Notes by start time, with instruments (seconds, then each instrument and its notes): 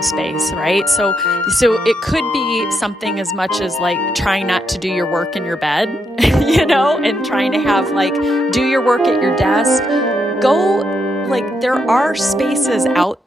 Already playing: flute A#5
0.10 bassoon D#3, french horn G3, clarinet D#4, oboe A#4
0.31 bassoon D#3, french horn G3, clarinet D#4, oboe A#4, flute A#5
0.55 bassoon D#3, french horn G3, clarinet D#4, oboe A#4
0.79 bassoon D3, flute F6
1.24 french horn F3, clarinet F4, oboe A#4
1.69 french horn F3, clarinet F4, oboe A#4, flute D6
2.13 bassoon D#3, flute C6
2.59 french horn G3, clarinet D#4, oboe A#4
3.04 french horn G3, clarinet D#4, oboe A#4, flute A#5
3.26 flute A#5
3.48 bassoon C3, french horn G#3, clarinet D#4, oboe G#4, flute C6
3.71 flute A#5
3.95 bassoon A#2, french horn G3, clarinet D#4, oboe A#4
4.17 flute G#5
4.40 bassoon A#2, french horn A#3, clarinet F4, oboe A#4, flute G5
4.53 flute F5
4.65 flute D5
4.86 bassoon D#3, flute D5
5.34 french horn A#3, clarinet G4, oboe A#4, flute D#5
5.82 french horn G3, clarinet G4, oboe A#4
5.95 french horn G#3
6.05 french horn A#3
6.29 bassoon C3, french horn C4, oboe D#4, flute G4, clarinet G4
6.40 french horn A#3, oboe G4
6.51 oboe C5
6.62 french horn G#3, oboe D#5
6.74 french horn G3, clarinet F4, oboe C5
6.85 oboe G4
6.96 french horn D4, oboe D#4
7.07 oboe G4
7.17 french horn C4, clarinet D#4, oboe C5
7.29 french horn C4, oboe D#5
7.40 oboe C5
7.53 french horn D#4, oboe G4
7.63 bassoon A#2, french horn D4, oboe G4, clarinet G4, flute A#4
7.75 french horn C4, oboe A#4
7.87 french horn D4, oboe D5
7.97 oboe G5
8.07 french horn D4, clarinet A#4, oboe D5
8.19 oboe A#4
8.29 oboe G4
8.40 oboe A#4
8.53 clarinet G4, oboe D5
8.63 oboe G5
8.75 oboe D5
8.86 oboe A#4
8.97 bassoon G#2, french horn F4, oboe G#4, clarinet G#4
9.01 flute D#5
9.10 french horn D#4
9.21 french horn C4
9.43 french horn D#4, oboe G#4, clarinet C5, flute D#5
9.54 french horn D4
9.65 french horn C4, oboe A#4
9.88 bassoon F2, french horn D4, oboe C5, clarinet D5, flute D5
10.01 french horn A#3
10.13 french horn G#3
10.34 bassoon G2, french horn G#3, clarinet D4, oboe C5, flute D5
10.81 french horn G3, oboe C5, flute D5
11.27 french horn G3, oboe B4, flute D5
11.40 french horn G#3
11.51 french horn A#3
11.72 bassoon C3, french horn C4, clarinet D#4, oboe G4, flute D#5
11.84 french horn A#3
11.95 oboe G4, flute D#5
12.07 french horn G#3
12.17 bassoon C3, french horn G3, clarinet G4, oboe G4, flute D#5
12.40 french horn D4, oboe G4, flute D#5
12.62 bassoon C3, french horn C4, clarinet D#4, oboe G4, flute D#5
12.74 french horn C4
12.86 oboe G4, flute D#5
12.97 french horn D#4